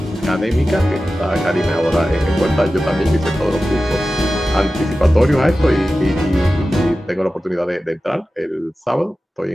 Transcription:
Already playing: G#2 F#3 B3 D#4
0.04 snare
0.11 muted upright bass stroke, snare
0.22 B1 G#2 F#3 B3 D#4, snare, hi-hat pedal, ride
0.39 muted upright bass stroke
0.51 D#2 G#2 F#3 B3 D#4, ride
0.67 F#3 B3 D#4 F#4 G#4 D#5, snare, ride
0.77 F#2 G#2 F#3 B3 D#4 G#4, hi-hat pedal
0.81 D#4
0.95 G#3 B3 D4 E4 G#4 D5, ride
1.07 E2 E3 B3 D4 G#4, ride
1.25 B3 D4 E4 F#4 B4 D5 F#5
1.35 G#2 E3 B3 D4 G#4, snare, hi-hat pedal, ride
1.52 B2 D3 E3 G#3 B3 D4 E4 G#4 B4 D5 G#5
1.64 F#2 E3 B3 D4 G#4, ride
1.83 B2 D3 G#3 E4 B4 D5 G#5
1.92 E2 E3 B3 D4 F#4 G#4 B4 F#5, snare, hi-hat pedal, ride
2.07 B2 D3 E3 G#3 C#4 D#4 A#4, kick
2.11 E4 B4 D5 G#5
2.20 D#2 D#3 A#3 C#4 E4 G4 A#4 C#5 G5, ride
2.37 A#3 C#4 E4 G4 A#4 C#5 G5, snare, ride
2.46 E2 D#3 E3 C#4 D#4 E4 G4, hi-hat pedal
2.51 G4
2.66 ride
2.76 C#2 D#3 A#3 C#4 E4 G4 A#4 C#5 G5, ride
2.80 G4
2.91 E3 C#4 D#4 A#4
3.05 D#2 D#3 C#4 E4 G4, snare, hi-hat pedal, ride
3.22 C#3 G3 A#3 G4 C#5 E5 A#5, ride
3.33 G#1 G#2 B2 D#3 F#3 G#3 B3 D#4 F#4 B4 D#5 G#5, ride
3.51 snare, ride
3.61 B1 G#2 F#3 B3 D#4, snare, hi-hat pedal, ride
3.89 F#1 G#2 F#3 B3 D#4, ride
4.18 A#1 G#2 F#3 B3 D#4, snare, hi-hat pedal, ride
4.35 F#3 B3 D#4 G#4
4.46 B1 G#2 F#3 B3 D#4, ride
4.75 C#2 G#2 F#3 B3 D#4, snare, hi-hat pedal, ride
4.91 ride
5.03 D#2 G#2 F#3 B3 D#4, snare
5.20 snare
5.30 F#2 G#2 F#3 B3 D#4 G#4, snare, hi-hat pedal
5.48 kick, crash
5.58 C#2 B2 C#3 E3 G#3 B3 C#4 D#4 E4 G#4 B4
5.62 D#4
5.87 D#2 C#3 E3 G#3 B3 C#4 D#4 E4 B4, hi-hat pedal, ride
6.04 F#3 A#3 B3 D#4 A#4, kick, ride
6.14 E2 C#3 E3 G#3 B3 D#4 E4 B4, snare
6.19 D#4
6.30 E3 G#3 B3 C#4 E4 G#4 C#5, kick, crash
6.44 F#2 C#3 E3 B3 D#4, hi-hat pedal
6.61 muted upright bass stroke, floor tom
6.72 G#1 G#2 D#3 F#3 G#3 B3 D#4 F#4 A#4 B4 D#5 G#5, snare, ride bell

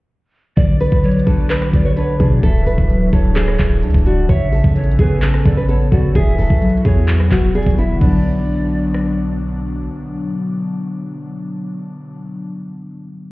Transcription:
0.57 B1 D3 B3 F#4 D5, kick, closed hi-hat
0.80 D3 B4, open hi-hat
0.92 B1, kick
1.04 F#3 C#5, closed hi-hat
1.11 closed hi-hat
1.19 closed hi-hat
1.27 B1 D4 A4 B4, kick, closed hi-hat
1.50 D3 B4, clap, closed hi-hat
1.62 cross-stick, closed hi-hat
1.73 B1 D3 D5, kick, closed hi-hat
1.85 C#5
1.97 D4 B4 C#5, closed hi-hat
2.20 B2 D4 G#4 D5, kick, closed hi-hat
2.43 D1 E3 D4 E4 A4 E5, kick, closed hi-hat
2.66 D1 E3 B4, open hi-hat
2.78 D1, kick
2.90 F#3, closed hi-hat
3.13 D1 D4 A4 C#5, kick, closed hi-hat
3.36 E3 G#4, clap, closed hi-hat
3.48 cross-stick
3.59 D1 E3, kick, clap, closed hi-hat
3.83 D2 D4, closed hi-hat
3.91 D1, kick, closed hi-hat
3.98 closed hi-hat
4.06 D4 F#4 D5, closed hi-hat
4.29 A1 C#3 B3 C#4 A4 C#5 E5, kick, closed hi-hat
4.52 C#3 A4, open hi-hat
4.64 A1, kick
4.76 E3 C#5, closed hi-hat
4.84 closed hi-hat
4.91 closed hi-hat
4.99 A1 B3 G#4 B4, kick, closed hi-hat
5.22 C#3 A4, clap, closed hi-hat
5.34 cross-stick, closed hi-hat
5.45 A1 C#3 D5, kick, closed hi-hat
5.57 B4
5.69 B3 A4 C#5, closed hi-hat
5.92 A1 B3 F#4 D5, kick, closed hi-hat
6.15 E1 E3 F#3 E4 F#4 G#4 E5, kick, closed hi-hat
6.38 E1 E3 A4, open hi-hat
6.50 B1, kick
6.62 F#3, closed hi-hat
6.70 closed hi-hat
6.77 closed hi-hat
6.85 E2 B3 G#4 C#5, kick, closed hi-hat
7.08 E3, clap, closed hi-hat
7.20 cross-stick
7.32 E1 E3 F#4, kick, clap, closed hi-hat
7.55 B3 G#4 D5, closed hi-hat
7.63 E1, kick, closed hi-hat
7.70 closed hi-hat
7.78 B3 E4 E5, closed hi-hat
7.95 D3
7.99 B1 B2 F#3 B3 D4 D5, kick, crash
8.07 D4
8.94 cross-stick

